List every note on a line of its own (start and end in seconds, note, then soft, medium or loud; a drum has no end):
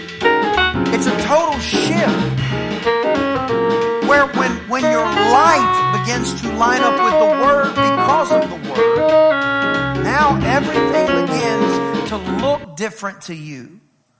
0.00 0.20 F2 medium
0.08 ride medium
0.20 0.53 F#2 medium
0.20 0.40 D#3 medium
0.20 0.39 G#3 medium
0.20 0.40 C#4 medium
0.20 0.40 F#4 medium
0.20 ride medium
0.25 0.46 A#4 loud
0.41 0.56 G#4 loud
0.41 snare soft
0.53 0.85 D#2 medium
0.53 ride medium
0.57 0.69 F#4 loud
0.74 1.05 C#3 medium
0.74 1.05 F#3 medium
0.74 1.05 C4 medium
0.74 1.05 F4 medium
0.74 kick medium
0.85 1.18 F#2 medium
0.85 hi-hat pedal medium
0.85 ride medium
1.07 1.19 F3 medium
1.07 1.19 A#3 medium
1.07 1.19 D#4 medium
1.07 1.19 G#4 medium
1.07 snare medium
1.07 ride medium
1.19 1.51 F2 loud
1.19 hi-hat pedal medium
1.19 ride medium
1.39 ride medium
1.52 1.71 D#2 medium
1.52 ride medium
1.72 1.84 D#3 medium
1.72 1.84 G#3 medium
1.72 1.84 C#4 medium
1.72 1.85 F#4 medium
1.72 muted upright bass stroke soft
1.72 snare medium
1.85 2.04 C#2 medium
1.85 hi-hat pedal medium
1.85 mid tom medium
1.95 snare medium
2.05 2.17 F#3 medium
2.05 2.17 C4 medium
2.05 2.17 F4 medium
2.05 2.17 A#4 medium
2.05 muted upright bass stroke soft
2.05 snare loud
2.18 2.50 C2 loud
2.18 snare medium
2.37 kick medium
2.37 crash medium
2.50 2.83 D#2 medium
2.50 2.69 F3 medium
2.50 2.69 A#3 medium
2.50 2.69 D#4 medium
2.50 2.69 G#4 medium
2.70 snare soft
2.70 ride soft
2.82 3.15 F2 medium
2.82 3.05 A#3 medium
2.82 hi-hat pedal medium
2.82 ride medium
3.03 3.15 D#3 medium
3.03 3.15 G#3 medium
3.03 3.15 C#4 medium
3.03 3.16 D#4 medium
3.03 3.15 F#4 medium
3.03 ride soft
3.15 3.48 F#2 medium
3.15 3.37 C#4 medium
3.15 snare soft
3.15 hi-hat pedal medium
3.15 ride medium
3.36 3.48 C4 medium
3.36 kick soft
3.36 ride soft
3.48 3.80 A#2 medium
3.48 3.67 C#3 medium
3.48 3.68 F#3 soft
3.48 4.11 A#3 medium
3.48 3.68 C4 soft
3.48 3.68 F4 medium
3.48 ride medium
3.69 snare medium
3.81 4.13 F#2 medium
3.81 hi-hat pedal medium
3.81 ride medium
4.02 4.13 D#3 medium
4.02 4.13 G#3 medium
4.02 4.13 C#4 medium
4.02 4.14 F4 medium
4.02 snare medium
4.02 ride soft
4.14 4.46 F2 medium
4.14 hi-hat pedal medium
4.14 ride medium
4.33 4.46 F#3 medium
4.33 4.47 C4 medium
4.33 4.47 F4 medium
4.33 4.47 A#4 medium
4.33 snare soft
4.33 ride soft
4.46 4.66 D#2 medium
4.46 ride medium
4.67 muted upright bass stroke soft
4.79 5.11 C#2 medium
4.79 5.00 D#4 medium
4.79 hi-hat pedal soft
4.79 ride medium
4.99 ride soft
5.04 5.14 F4 medium
5.12 5.44 G#1 medium
5.12 5.31 D#3 medium
5.12 5.31 G#3 medium
5.12 5.31 C#4 medium
5.12 5.32 F#4 medium
5.12 hi-hat pedal medium
5.12 ride medium
5.16 5.45 G#4 medium
5.44 5.77 A#1 medium
5.44 6.09 F#4 medium
5.44 snare soft
5.44 ride medium
5.65 kick soft
5.77 6.10 C2 medium
5.77 hi-hat pedal medium
5.77 ride medium
5.97 ride soft
6.09 6.43 C#2 medium
6.09 6.30 C#3 medium
6.09 6.30 F#3 soft
6.09 6.30 C4 medium
6.09 6.30 F4 medium
6.09 ride medium
6.43 6.76 D#2 medium
6.43 6.63 E3 medium
6.43 6.63 A3 soft
6.43 6.63 D4 soft
6.43 6.63 G4 medium
6.43 ride medium
6.65 6.94 D#3 medium
6.65 6.94 G#3 soft
6.65 6.94 C#4 medium
6.65 6.94 F#4 medium
6.76 7.09 F#2 medium
6.76 6.97 C#4 medium
6.76 hi-hat pedal medium
6.76 ride medium
6.97 7.13 F#4 medium
6.97 ride soft
7.10 7.29 F2 medium
7.10 7.34 D#4 medium
7.10 hi-hat pedal medium
7.10 ride medium
7.29 7.44 C#4 medium
7.29 muted upright bass stroke soft
7.29 ride soft
7.42 7.62 D#2 medium
7.42 7.62 F3 soft
7.42 7.62 A#3 soft
7.42 7.62 D#4 soft
7.42 7.62 G#4 medium
7.42 ride medium
7.62 snare soft
7.75 8.08 A#2 medium
7.75 7.96 C#4 medium
7.75 ride medium
7.96 8.08 F3 medium
7.96 8.08 A#3 medium
7.96 8.08 D#4 medium
7.96 8.09 F#4 medium
7.96 8.08 G#4 medium
8.08 8.41 F#2 medium
8.08 8.28 F4 medium
8.08 hi-hat pedal medium
8.08 ride medium
8.30 8.41 C#3 medium
8.30 8.41 F#3 medium
8.30 8.41 C4 medium
8.30 8.41 D#4 medium
8.30 8.41 F4 medium
8.42 8.75 D#2 medium
8.42 ride medium
8.62 snare soft
8.75 9.07 F2 medium
8.75 8.99 A#3 medium
8.75 snare soft
8.75 hi-hat pedal medium
8.75 ride medium
8.95 9.09 D#4 medium
8.95 kick soft
8.95 ride soft
9.08 9.40 C#2 medium
9.08 9.33 D#4 loud
9.08 hi-hat pedal medium
9.08 ride medium
9.31 10.09 C#4 medium
9.41 9.74 A#1 medium
9.41 ride medium
9.62 9.73 F3 medium
9.62 9.74 A#3 medium
9.62 9.73 D#4 medium
9.62 9.74 G#4 medium
9.62 ride soft
9.74 10.06 C2 medium
9.74 hi-hat pedal medium
9.74 ride medium
9.95 10.06 D#3 medium
9.95 10.07 G#3 medium
9.95 10.07 C#4 medium
9.95 10.07 F#4 medium
9.95 ride soft
10.07 10.39 C#2 medium
10.19 snare medium
10.29 mid tom medium
10.40 10.72 D#2 medium
10.40 10.59 C#3 medium
10.40 10.59 F#3 medium
10.40 10.59 C4 medium
10.40 10.60 F4 medium
10.40 kick medium
10.40 crash medium
10.62 snare soft
10.73 11.05 E2 medium
10.73 10.93 C#3 medium
10.73 10.92 D#3 medium
10.73 10.92 G#3 soft
10.73 10.93 A#3 medium
10.73 10.92 C#4 soft
10.73 10.92 F#4 medium
10.73 hi-hat pedal medium
10.73 ride medium
10.94 11.06 F#3 medium
10.94 11.06 D#4 medium
10.94 ride soft
11.06 11.38 F2 medium
11.06 11.27 F3 medium
11.06 11.26 C#4 medium
11.06 hi-hat pedal medium
11.06 ride medium
11.27 11.41 D#3 medium
11.27 11.41 C4 medium
11.27 snare soft
11.27 ride soft
11.39 11.72 F#2 medium
11.39 12.06 C#3 medium
11.39 12.06 A#3 medium
11.39 ride medium
11.59 11.71 C#3 medium
11.59 11.72 F#3 medium
11.59 11.72 C4 medium
11.59 11.72 F4 medium
11.59 snare medium
11.72 12.05 F2 medium
11.72 hi-hat pedal medium
11.72 ride medium
11.93 snare medium
12.05 12.38 D#2 medium
12.05 ride medium
12.25 12.38 C#3 medium
12.25 12.38 F#3 medium
12.25 12.38 C4 medium
12.25 12.38 F4 medium
12.25 ride soft
12.38 12.50 A#1 medium
12.38 ride medium
12.50 12.61 F#1 medium
12.61 12.64 D#1 medium